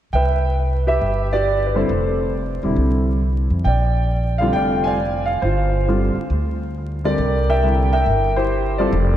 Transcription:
0.13 C2 B4 E5 G5
0.87 G4 B4 E5
1.01 G1
1.33 G4 B4 D5
1.66 B4
1.74 D3 G3 C4 E4 A4 C5
1.89 F1
2.63 E1 D3 G3 C4 E4
2.76 C2
3.50 F2
3.64 A#1 D5 G5
4.38 D3 G3 C4 F4 F5
4.53 F1 D5 G5
4.75 G5
4.84 D5 F5 G#5
5.26 F5
5.42 G1 F4 C5
5.88 D3 G3 C4 F4
6.16 muted upright bass stroke
6.30 D2
7.04 D3 G3 C4 G4 A#4 D5
7.18 C2
7.50 A#4 E5 G5
7.62 D3 G3 C4 E4
7.93 A#4 E5 G5
8.06 G1
8.36 E4 G4 C5
8.78 G3 C4 F4 G4 A4 D5
8.92 F1

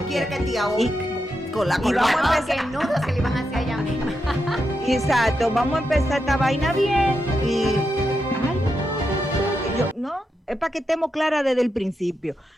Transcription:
Already playing: F#4 A#4 F#5
0.06 F#2
0.17 F#1 F#2
0.29 F#2, taiko mid
0.37 F#1 F#2 F#4 F#5, taiko
0.62 F#1 F#2
0.73 F#2
0.83 F#1 F#2 D#5, taiko
0.97 F#2
1.08 F#1 F#2
1.20 F#2
1.28 F#1 F#2 E4 C#5 E5
1.44 F#2
1.52 F#1 F#2 D#4 D#5
1.65 F#2 C#4 C#5, taiko mid
1.74 G1 B3 B4, taiko
1.78 G2
2.02 G1 G2
2.13 G2
2.24 G1 G2 D5, taiko
2.37 G2
2.48 G1 G2 D#5
2.60 G2
2.71 G1 G2 F5
2.83 G2, taiko high
2.95 G1 G2 D5, taiko mid
3.08 G2, taiko low
3.18 C2 C3 C4 D#4 G4 C5 D#5 G5, taiko
3.30 C3 G4 C5 D#5, taiko mid
3.53 C3 G4 C5 D#5, taiko
3.62 D#4 G4 C5 D#5
3.66 C2 C3 D#5, taiko mid
3.78 taiko mid
3.87 C2 C3 G4 C5 D#5, taiko
3.99 C3 G4 C5 D#5
4.07 G4 F5
4.11 C2 C3 F4 C5 F5
4.22 C3 G4 C5 D#5, taiko
4.33 C2 C3 G4 C5 D#5, taiko mid
4.47 taiko mid
4.54 C2 G4 C5 D#5 G5
4.58 C3 G4 G5, taiko
4.68 C3 G4 C5 D#5, taiko mid
4.91 C3 G4 C5 D#5, taiko
5.02 C2 C3 G4 C5 D#5, taiko mid
5.16 taiko mid
5.26 C2 C3 G4 C5 D#5, taiko
5.37 C3 G4 C5 D#5
5.46 C2 C4 G4 C5
5.50 C3
5.59 C3 G4 C5 D#5, taiko
5.71 C2 C3 G4 C5 D#5, taiko mid
5.84 taiko mid
5.93 C2 C3 C4 G4 C5 D#5, taiko
6.05 C3 G4 C5 D#5, taiko mid
6.27 C3 G4 C5 D#5, taiko
6.36 C2 C3 D#4 G4 C5 D#5, taiko mid
6.51 taiko mid
6.60 C2 C3 G4 C5 D#5, taiko
6.71 C3 G4 C5 D#5
6.82 C2 C3 F4 G4 F5
6.87 C5
6.93 C3 G4 C5, taiko
6.98 D#5
7.05 C2 C3 G4 C5, taiko mid
7.12 D#5
7.18 taiko mid
7.26 C2 C3 G4 C5 G5, taiko
7.31 G4 D#5
7.38 C3 G4 C5, taiko mid
7.43 D#5
7.62 C3 G4 C5 D#5, taiko
7.73 C2 C3 G4 C5, taiko mid
7.77 D#5
7.87 taiko mid
7.96 C2 C3 G4 C5 D#5, taiko
8.08 C3 G4 C5 D#5
8.19 C2 C3 C4 G4 C5
8.30 C3 G4 C5 D#5, taiko high
8.42 C2 C3 C4 G4 C5 D#5, taiko high
8.55 taiko low
8.63 G1 G2 D4 F4 G4 A#4 D5 F5 G5, taiko
8.77 G2 G4 A#4 F5, taiko mid
8.98 G2 G4 A#4 F5, taiko
9.11 G1 G2 G4 A#4 F5, taiko mid
9.24 taiko mid
9.32 G1 G2 G4 A#4 F5, taiko
9.44 G2 G4 A#4 F5
9.56 G1 G2 G4 D5
9.66 G2 G4 A#4 F5, taiko
9.79 G1 G2 G4 A#4 F5, taiko mid

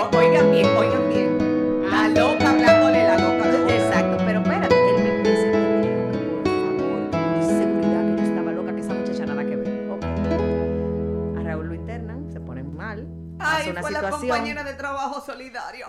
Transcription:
Already playing: G#3 C#4
0.12 E3 B4
0.39 G#3 C#4
0.64 A2 C#5
0.90 B3 D#4
1.15 B3
1.40 B3 D#4
1.90 B3 D#4
2.16 A3 D#5
2.40 B3 D#4 F#5
2.59 F#5
2.67 G#2 E5
2.94 B3 E4
3.18 B3 F#5
3.44 B3 E4
3.69 A2 C#5
3.94 F#3 E4
4.19 F#3
4.45 F#3 E4
4.63 C#5
4.70 B2 B4
4.97 G#3 E4
5.25 G#3 A4
5.53 G#3 E4
5.83 B2
6.13 C#4 D#4
6.45 C#4 F#4
6.79 C#4 D#4
7.13 E3 E4
7.48 G#3 B3
7.83 G#3
8.17 G#3 B3
8.89 G#3 B3
9.27 B3
9.65 G#3 B3
10.02 E2
10.16 G#3
10.24 B3
10.31 E4
10.39 G#4

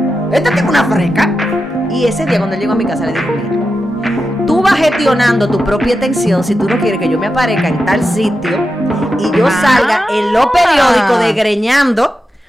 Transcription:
Already playing: D#3 G#3 C4 F4
0.08 open hi-hat
0.30 closed hi-hat
0.52 F3, clap, closed hi-hat
0.64 snare
0.74 closed hi-hat
0.87 C4
0.96 F3, closed hi-hat
1.18 G#3, snare, closed hi-hat
1.30 closed hi-hat
1.40 clap, closed hi-hat
1.52 F4
1.62 closed hi-hat
1.75 C4
1.84 open hi-hat
2.06 closed hi-hat
2.28 F3, clap, closed hi-hat
2.50 closed hi-hat
2.63 C4, closed hi-hat
2.72 C#3 A#3, closed hi-hat
2.84 snare
2.94 C#4, closed hi-hat
3.06 snare
3.16 clap, closed hi-hat
3.29 A#4
3.38 closed hi-hat
3.51 F4
3.61 open hi-hat
3.83 closed hi-hat
4.05 A#3, clap, closed hi-hat
4.17 snare
4.27 closed hi-hat
4.39 F4
4.49 A#3, closed hi-hat
4.71 C#4, snare, closed hi-hat
4.83 closed hi-hat
4.93 clap, closed hi-hat
5.06 A#4
5.16 closed hi-hat
5.28 F4
5.38 closed hi-hat
5.50 snare
5.59 snare, closed hi-hat
5.82 A#3, snare, clap, closed hi-hat
6.04 closed hi-hat
6.16 F4, closed hi-hat
6.25 D#3 F3 G#3 C4 F4, closed hi-hat
6.38 snare
6.47 G#3, closed hi-hat
6.60 snare
6.69 clap, closed hi-hat
6.82 F4
6.92 closed hi-hat
7.04 C4
7.14 open hi-hat
7.36 closed hi-hat
7.58 F3, clap, closed hi-hat
7.70 snare
7.80 snare, closed hi-hat
7.92 C4, snare, closed hi-hat
8.02 F3 D#4, snare, closed hi-hat
8.24 G#3, snare, closed hi-hat
8.36 closed hi-hat
8.46 clap, closed hi-hat
8.58 F4
8.68 closed hi-hat
8.80 C4
8.90 snare, closed hi-hat
9.02 snare, closed hi-hat
9.12 snare, closed hi-hat
9.24 snare, closed hi-hat
9.34 F3, snare, clap, closed hi-hat
9.46 snare, closed hi-hat
9.56 closed hi-hat
9.68 C4, closed hi-hat
9.78 C#3 A#3 F4 C#5, closed hi-hat

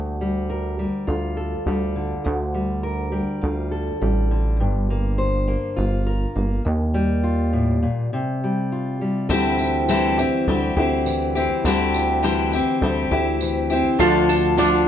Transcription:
Already playing: D2 G3
0.21 G3
0.49 A#4
0.79 G3
1.07 D2 F4
1.37 A4
1.66 D2 G3
1.96 D3
2.24 D2
2.54 G3
2.83 A#4
3.12 G3
3.41 D2 F4
3.71 A4
4.01 A1 G3
4.31 D3
4.60 G1 G2
4.90 A#3
5.18 C5
5.48 A#3
5.76 G1 F4
6.07 A#4
6.36 G1 A#3
6.65 D#2
6.94 G3
7.23 F4
7.53 A2
7.83 A#2
8.13 C3
8.44 G3
8.72 F4
9.01 G3
9.29 D2 D3 E3 G3 C4 E4 G4, tambourine
9.59 E4, tambourine
9.89 D3 E3 G3 C4 E4 G4, tambourine
10.18 C4 E4 G4, tambourine
10.47 D2 G3 C4 E4 G4
10.77 D2 C4 E4 G4
11.06 E3, tambourine
11.35 C4 E4 G4, tambourine
11.64 D2 D3 G3 C4 E4 G4, tambourine
11.94 E4, tambourine
12.22 D3 E3 G3 C4 E4 G4, tambourine
12.52 C4 E4 G4, tambourine
12.82 D2 G3 C4 E4 G4
13.11 D2 C4 E4 G4
13.41 E3, tambourine
13.70 C4 E4 G4, tambourine
13.99 D2 D3 F3 A3 D4 F4 A4 D5 F5, tambourine
14.29 A3 D4 F4 D5 A5, tambourine
14.57 D3 F3 A3 D4 F4 A4 D5 D6, tambourine

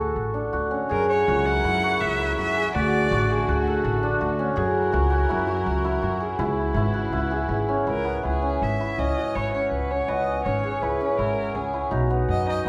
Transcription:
Already playing: C#4 E4 F#4 A4
0.16 A1
0.34 D4
0.53 D2 F#4
0.71 C#4
0.89 F#2 F#3 E4 G#4 A#4
1.09 C#5
1.28 C#2 F#4
1.46 F#4 F#5
1.64 F#2 E4
1.83 F#4
2.01 C#2 E5
2.20 E4
2.38 F#2 F#4 E5
2.57 G#4
2.74 D2 D3 A3 F#4 D5
3.11 A1 F#4
3.31 G#4
3.48 D2 F#4
3.67 A4
3.84 A1
4.03 D4
4.21 D2 F#4
4.39 C#4
4.56 F#2 F#3 E4 F#4 G#4 A#4
4.92 C#2 F#4
5.10 F#4
5.29 F#2 E4
5.47 F#4
5.66 C#2
5.84 E4
6.01 F#2 F#4
6.20 G#4
6.39 C#2 C#3 B3 E4
6.74 G#1 E4
6.94 F#4
7.12 C#2 E4
7.31 G#4
7.49 G#1
7.69 C#4
7.87 C#2 E4 A#4
8.05 B3
8.23 C#2 E4 G#4
8.42 C#4
8.62 G#1 E5
8.80 E4
8.98 C#2 C#4 D#5
9.17 F#4
9.35 G#1 E4 C#5
9.53 C#4 C#5
9.71 C#2 B4
9.91 C#4 C#5
10.08 C#2 B3 D#5
10.45 G#1 C#4 C#5
10.64 G#4
10.82 C#2 E4 B4
11.01 C#4
11.18 G#1 E4 A#4
11.55 C#2 C#4 G#4
11.73 E4
11.91 B1 D#4 F#4
12.10 B3
12.28 F#2 D#5
12.47 D#4 D#5

